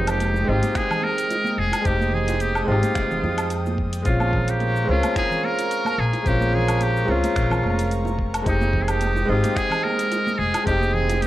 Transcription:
Already playing: upright bass F1, grand piano G#3 C4 D#4 G4, analog synth pad G#3 G5 D#6, muted trumpet D#4
0.07 muted trumpet G4, closed hi-hat, cabasa, low woodblock
0.20 closed hi-hat, high conga, cabasa
0.34 high bongo, cabasa
0.44 grand piano G#3 C4
0.48 upright bass G#1, grand piano D#4 G4, muted trumpet F4
0.62 closed hi-hat, high conga, cabasa
0.75 muted trumpet G#4, finger snap, kick, closed hi-hat, high bongo, cabasa
0.90 low conga, cabasa, low woodblock
1.01 muted trumpet A#4, high conga
1.18 closed hi-hat, cabasa
1.30 closed hi-hat, high bongo, cabasa
1.44 high conga, cabasa
1.58 upright bass F1, muted trumpet G#4
1.72 closed hi-hat, high bongo, cabasa, low woodblock
1.81 upright bass F1, grand piano G#3 C4, closed hi-hat
1.86 grand piano D#4 G4, muted trumpet G4, kick, cabasa
2.00 high conga, cabasa
2.12 muted trumpet G#4, low conga
2.28 closed hi-hat, high bongo, cabasa
2.40 muted trumpet G4, closed hi-hat, high conga, cabasa
2.55 cabasa, low woodblock
2.63 grand piano G#3, muted trumpet G4
2.67 upright bass G#1, grand piano C4 D#4, muted trumpet F4, high bongo
2.72 grand piano G4
2.83 closed hi-hat, high conga, cabasa
2.95 upright bass F1, finger snap, kick, closed hi-hat, cabasa
3.11 low conga, cabasa
3.23 upright bass F2, high bongo, high conga
3.38 closed hi-hat, cabasa, low woodblock
3.50 closed hi-hat, cabasa
3.66 high bongo, high conga, cabasa
3.78 kick
3.93 closed hi-hat, cabasa
4.02 upright bass A#1, grand piano G#3 C4, muted trumpet F4, analog synth pad A#4 A#5 C#6, kick, closed hi-hat, cabasa
4.07 grand piano C#4 F4
4.20 high bongo, high conga, cabasa, low woodblock
4.33 kick, low conga
4.48 muted trumpet G4, closed hi-hat, cabasa
4.60 closed hi-hat, high bongo, high conga, cabasa
4.76 cabasa
4.85 grand piano G#3 C4
4.89 upright bass C#2, grand piano C#4 F4, muted trumpet F4
5.03 closed hi-hat, high conga, cabasa, low woodblock
5.16 muted trumpet G#4, finger snap, kick, closed hi-hat, high bongo, cabasa
5.30 low conga, cabasa
5.43 muted trumpet A#4, high conga
5.58 closed hi-hat, high bongo, cabasa
5.71 closed hi-hat, cabasa
5.85 high conga, cabasa, low woodblock
5.98 upright bass A#1, muted trumpet G#4
6.13 closed hi-hat, high bongo, cabasa
6.22 upright bass A#1, grand piano G#3 C4, kick, closed hi-hat
6.27 grand piano C#4 F4, muted trumpet G4, cabasa
6.41 high conga, cabasa
6.53 muted trumpet G#4, high bongo, low conga
6.68 closed hi-hat, cabasa, low woodblock
6.80 muted trumpet G4, closed hi-hat, high conga, cabasa
6.97 cabasa
7.05 upright bass C#2, grand piano G#3 C4, high bongo
7.09 grand piano C#4 F4, muted trumpet F4
7.23 closed hi-hat, high conga, cabasa
7.36 upright bass A#1, finger snap, kick, closed hi-hat, cabasa
7.50 high bongo, low conga, cabasa, low woodblock
7.63 upright bass F1, high conga
7.79 closed hi-hat, cabasa
7.91 closed hi-hat, cabasa
8.05 high bongo, high conga, cabasa
8.18 kick
8.34 closed hi-hat, cabasa, low woodblock
8.42 grand piano G#3 C4, analog synth pad G#3 G5 D#6, kick
8.46 upright bass F1, grand piano D#4 G4, muted trumpet D#4, closed hi-hat, cabasa
8.60 high bongo, high conga, cabasa
8.74 kick, low conga
8.83 muted trumpet G#4
8.88 muted trumpet G4, closed hi-hat, cabasa, low woodblock
9.01 closed hi-hat, high conga, cabasa
9.17 high bongo, cabasa
9.25 upright bass G#1, grand piano G#3 C4
9.30 grand piano D#4 G4, muted trumpet F4
9.44 closed hi-hat, high conga, cabasa
9.56 muted trumpet G#4, finger snap, kick, closed hi-hat, high bongo, cabasa
9.70 low conga, cabasa, low woodblock
9.83 muted trumpet A#4, high conga
9.99 closed hi-hat, cabasa
10.12 closed hi-hat, high bongo, cabasa
10.27 high conga, cabasa
10.38 upright bass F1, muted trumpet G#4
10.54 closed hi-hat, high bongo, cabasa, low woodblock
10.64 upright bass F1, grand piano G#3 C4, muted trumpet G4, kick, closed hi-hat
10.68 grand piano D#4 G4, cabasa
10.81 high conga, cabasa
10.94 muted trumpet G#4, low conga
11.09 closed hi-hat, high bongo, cabasa
11.22 muted trumpet G4, closed hi-hat, high conga, cabasa

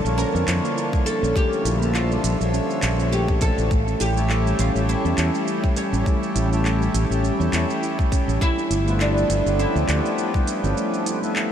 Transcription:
Already playing: analog synth pad D3 F3 A5, oud A4
0.03 fretless electric bass A#1, harmonium D3 F3 A#3, handpan A4, shaker
0.07 harmonium C#5
0.18 handpan C#4, oud A#4, shaker
0.34 fretless electric bass F2, handpan D4, shaker
0.47 fretless electric bass F2, handpan E4, clap, closed hi-hat, shaker
0.64 handpan A#3, shaker
0.77 handpan E4, shaker
0.93 handpan G3, kick, shaker
1.06 handpan D4, oud A4, closed hi-hat, shaker
1.22 fretless electric bass A#1, handpan C#4, shaker
1.35 handpan A3, oud G4, analog synth pad E5, kick, shaker
1.52 handpan D4, shaker
1.65 fretless electric bass A#1, handpan E4, closed hi-hat, shaker
1.81 harmonium D3 F3 A4, handpan A#3, shaker
1.94 handpan E4, oud F4, clap, shaker
2.11 handpan G3, shaker
2.24 fretless electric bass A#1, handpan D4, closed hi-hat, shaker
2.40 fretless electric bass A#1, harmonium D3 F3 C#5, handpan A4, shaker
2.53 handpan C#4, shaker
2.70 handpan D4, shaker
2.82 fretless electric bass A#1, handpan A4, clap, closed hi-hat, shaker
2.99 handpan C#4, shaker
3.12 handpan A3, oud G4, shaker
3.28 handpan A3, kick, shaker
3.41 handpan A3, oud A4, kick, closed hi-hat, shaker
3.58 fretless electric bass A1, handpan A4, shaker
3.71 analog synth pad E3 G3 A3 C#4 G4, handpan A3, kick, shaker
3.87 handpan C#4, shaker
4.00 fretless electric bass A1, handpan E4, oud G4, closed hi-hat, shaker
4.16 handpan A3, harmonium C#4 E4 G4 A4, shaker
4.29 handpan E4, clap, shaker
4.46 handpan G3, shaker
4.59 fretless electric bass A1, handpan C#4, oud F4, closed hi-hat, shaker
4.74 fretless electric bass A1, harmonium C#4 E4 G4 A4, handpan A4, shaker
4.89 handpan C#4, oud E4, shaker
5.05 fretless electric bass E2, handpan C#4, shaker
5.18 fretless electric bass E2, handpan E4, clap, closed hi-hat, shaker
5.34 handpan A3, shaker
5.47 handpan E4, shaker
5.64 handpan G3, kick, shaker
5.76 handpan C#4, oud C#4, closed hi-hat, shaker
5.93 fretless electric bass A1, handpan C#4, shaker
6.06 handpan A3, kick, shaker
6.23 shaker
6.35 fretless electric bass A1, handpan E4, closed hi-hat, shaker
6.51 handpan A3, harmonium C#4 E4 G4 A4, shaker
6.64 handpan E4, clap, shaker
6.81 handpan G3, shaker
6.94 fretless electric bass A1, handpan C#4, closed hi-hat, shaker
7.09 fretless electric bass A1, harmonium C#4 E4 G4, handpan A4, shaker
7.13 harmonium A4
7.23 handpan C#4, shaker
7.39 fretless electric bass E2, handpan C#4, shaker
7.53 fretless electric bass E2, handpan E4, clap, closed hi-hat, shaker
7.69 handpan A3, shaker
7.83 handpan E4, shaker
7.99 handpan G3, kick, shaker
8.12 handpan C#4, kick, closed hi-hat, shaker
8.28 fretless electric bass A1, handpan C#4, shaker
8.41 analog synth pad F3 A3 B3 E4, handpan A3, oud E4, kick, shaker
8.58 handpan D4, shaker
8.70 fretless electric bass G1, handpan E4, closed hi-hat, shaker
8.86 harmonium F3 A3 B3 E4, handpan A3, shaker
9.00 oud D4, handpan E4, clap, shaker
9.17 handpan G3, shaker
9.30 fretless electric bass G1, closed hi-hat, shaker
9.44 fretless electric bass G1, harmonium F3 A3 B3, handpan A4, shaker
9.48 harmonium G4
9.59 handpan C#4, oud E4, shaker
9.75 fretless electric bass D2, handpan D4, shaker
9.88 fretless electric bass D2, handpan E4, clap, closed hi-hat, shaker
10.05 handpan A3, shaker
10.18 handpan E4, shaker
10.34 handpan G3, kick, shaker
10.47 handpan D4, closed hi-hat, shaker
10.64 fretless electric bass G1, handpan C#4, shaker
10.77 handpan A3, shaker
10.93 handpan D4, shaker
11.06 handpan E4, closed hi-hat, shaker
11.21 harmonium F3 A3 B3 E4, handpan A3, shaker
11.36 handpan E4, clap, shaker

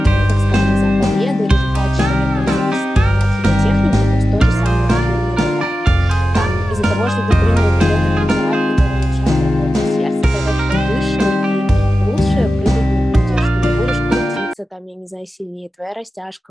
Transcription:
Already playing: pedal steel guitar D#4 G4 C5
0.04 fingered electric bass G1, steel-string acoustic guitar G2, clean electric guitar G4 C5, kick, ride
0.29 ride
0.53 steel-string acoustic guitar D#3 G3 C4 G4, clean electric guitar G4 C5, snare, ride
1.01 steel-string acoustic guitar D#3 G3 C4 G4, snare, ride
1.50 fingered electric bass C2, steel-string acoustic guitar C3, clean electric guitar G4 C5, kick, ride
1.75 clean electric guitar D#4 G4, ride
1.98 steel-string acoustic guitar D#3 G3 C4 G4, clean electric guitar G4 A#4, snare, ride
2.46 steel-string acoustic guitar D#3 G3 C4 G4, clean electric guitar C4 F4, snare, ride
2.71 steel-string acoustic guitar C4 G4, clean electric guitar D#4 G4
2.96 fingered electric bass G1, steel-string acoustic guitar G2, clean electric guitar G4 A#4, kick, ride
3.20 ride
3.44 fingered electric bass G1, steel-string acoustic guitar D#3 G3 C4 G4, clean electric guitar G4 A#4, snare, ride
3.92 fingered electric bass G#1, steel-string acoustic guitar D#3 G3 C4 G4, snare, ride
4.41 fingered electric bass A#1, steel-string acoustic guitar A#2, pedal steel guitar D#4 A#4 C5, clean electric guitar D5 F5, kick, ride
4.65 pedal steel guitar F4 D5, clean electric guitar G#4 C5, ride
4.89 steel-string acoustic guitar D3 A#3 D4 F4, clean electric guitar A#4 D5, snare, ride
5.14 steel-string acoustic guitar D4 F4
5.37 steel-string acoustic guitar D3 A#3 D4 F4, clean electric guitar F4 A#4, snare, ride
5.61 steel-string acoustic guitar D4 F4, clean electric guitar A#4 D5
5.86 fingered electric bass F1, steel-string acoustic guitar F2, clean electric guitar D5 F5, kick, ride
6.09 clean electric guitar G#4 C5, ride
6.35 steel-string acoustic guitar G#2, clean electric guitar A#4 D5, snare, ride
6.83 steel-string acoustic guitar G2, clean electric guitar F4 A#4, snare, ride
7.07 clean electric guitar G#4 C5
7.30 fingered electric bass F1, steel-string acoustic guitar F2, pedal steel guitar F4 A#4 D5, clean electric guitar C5 D#5, kick, ride
7.56 clean electric guitar G4 A#4, pedal steel guitar G#4 C5, ride
7.80 steel-string acoustic guitar D#3 G#3 C4 F4, clean electric guitar G#4 C5, snare, ride
8.17 clean electric guitar F4 G#4
8.28 steel-string acoustic guitar D#3 G#3 C4 F4, clean electric guitar F4 A#4, snare, ride
8.53 clean electric guitar G#4 C5
8.77 fingered electric bass C2, steel-string acoustic guitar C3, kick, ride
9.02 ride
9.26 steel-string acoustic guitar D#3 G#3 C4 F4, snare, ride
9.74 steel-string acoustic guitar D#3 G#3 C4 F4, snare, ride
10.23 fingered electric bass C2, pedal steel guitar F4 G#4 C5, clean electric guitar A#4, kick, crash
10.45 pedal steel guitar G4, clean electric guitar G4
10.49 pedal steel guitar D#4
10.59 clean electric guitar A#4
10.70 steel-string acoustic guitar D#3 G3 C4 G4, clean electric guitar C5, ride
11.20 steel-string acoustic guitar D#3 G3 C4 G4, clean electric guitar C5, snare, ride
11.44 clean electric guitar G4
11.69 fingered electric bass G1, steel-string acoustic guitar G2, kick, ride
12.17 fingered electric bass D2, steel-string acoustic guitar D#3 G3 C4 G4, ride
12.41 steel-string acoustic guitar C4 G4
12.66 fingered electric bass C2, steel-string acoustic guitar D#3 G3 C4 G4, snare, ride
13.14 fingered electric bass A#1, steel-string acoustic guitar A#2, pedal steel guitar D#4 G4 C5, kick, ride
13.34 pedal steel guitar D4, clean electric guitar D5
13.38 pedal steel guitar F4 A#4, clean electric guitar F5
13.62 steel-string acoustic guitar D3 A#3 D4 F4, clean electric guitar D5 F5, ride
13.88 clean electric guitar D5 F5
14.11 steel-string acoustic guitar D3 A#3 D4 F4, clean electric guitar A#4 G5, snare, ride
14.35 steel-string acoustic guitar D4 F4, clean electric guitar A#4 G5

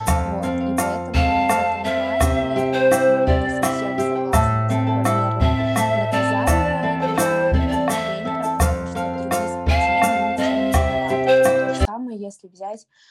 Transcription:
0.07 nylon-string guitar F2, charango A4 C5 F5, bombo rim, bombo low, shaker
0.43 nylon-string guitar C4, charango A4 C5 F5, bombo rim, shaker
0.60 charango C5 F5
0.78 nylon-string guitar F4, charango A4 C5 F5, bombo rim, shaker
1.14 nylon-string guitar C4, charango A4 C5 F5, pan flute F5 A5, bombo rim, bombo low
1.32 charango C5 F5
1.49 nylon-string guitar A3, charango A4 C5 F5, bombo rim, shaker
1.84 nylon-string guitar C4, charango A4 C5 F5, pan flute E5, shaker
2.02 charango C5 F5
2.20 nylon-string guitar C3, charango E4 G4 C5 E5 G5, bombo rim, bombo low, shaker
2.55 charango E4 C5 E5 G5, nylon-string guitar G4, bombo rim, shaker
2.72 charango E4 C5 G5, pan flute C5
2.91 nylon-string guitar E4, charango E4 G4 C5 E5 G5, bombo rim, shaker
3.26 charango E4 C5 E5 G5, nylon-string guitar G4, pan flute D5, bombo rim, bombo low
3.45 charango E4 C5 G5
3.62 charango E4 G4 C5 E5 G5, nylon-string guitar E4, pan flute E5, bombo rim, shaker
3.98 charango E4 C5 E5 G5, nylon-string guitar G4, shaker
4.15 charango E4 C5 G5
4.33 nylon-string guitar A2, charango E4 A4 C5 E5 A5, bombo rim, bombo low, shaker
4.69 nylon-string guitar C4, charango E4 A4 E5 A5, bombo rim, shaker
4.87 charango E4 A4 A5
5.05 nylon-string guitar E4, charango E4 A4 C5 E5 A5, bombo rim, shaker
5.40 nylon-string guitar C4, charango E4 A4 E5 A5, pan flute E5, bombo rim, bombo low
5.58 charango E4 A4 A5
5.76 nylon-string guitar A3, charango E4 A4 C5 E5 A5, bombo rim, shaker
6.12 nylon-string guitar C4, charango E4 A4 E5 A5, pan flute D5 A5, shaker
6.30 charango E4 A4 A5
6.47 nylon-string guitar E2, charango E4 A4 C5 E5 A5, bombo rim, bombo low, shaker
6.65 bombo rim
6.82 nylon-string guitar C4, charango E4 A4 E5 A5
7.00 charango E4 A4 A5, pan flute C5, bombo rim
7.06 pan flute A4
7.14 nylon-string guitar E4, pan flute C5, charango C5 E5, bombo rim
7.18 charango E4 A4 A5, shaker
7.35 bombo rim
7.52 nylon-string guitar C4, charango E4 A4 E5 A5, pan flute D5, bombo low
7.59 pan flute E5
7.67 pan flute D5
7.71 charango E4 A4 A5, shaker
7.88 nylon-string guitar A3, charango E4 A4 C5 E5 A5, pan flute E5, bombo rim, shaker
8.06 bombo rim
8.25 nylon-string guitar C4, charango E4 A4 E5 A5
8.43 charango E4 A4 A5, shaker
8.60 nylon-string guitar F2, charango A4 C5 F5, bombo rim, bombo low, shaker
8.95 nylon-string guitar C4, charango A4 C5 F5, bombo rim, shaker
9.14 charango C5 F5
9.31 nylon-string guitar F4, charango A4 C5 F5, bombo rim, shaker
9.66 nylon-string guitar C4, charango A4 C5 F5, pan flute F5 A5, bombo rim, bombo low
9.85 charango C5 F5
10.02 nylon-string guitar A3, charango A4 C5 F5, bombo rim, shaker
10.37 nylon-string guitar C4, charango A4 C5 F5, pan flute E5, shaker
10.55 charango C5 F5
10.73 nylon-string guitar C3, charango E4 G4 C5 E5 G5, bombo rim, bombo low, shaker
11.08 charango E4 C5 E5 G5, nylon-string guitar G4, bombo rim, shaker
11.26 charango E4 C5 G5, pan flute C5
11.44 nylon-string guitar E4, charango E4 G4 C5 E5 G5, bombo rim, shaker
11.72 pan flute E5
11.79 charango E4 C5 E5 G5, nylon-string guitar G4, pan flute D5, bombo rim, bombo low

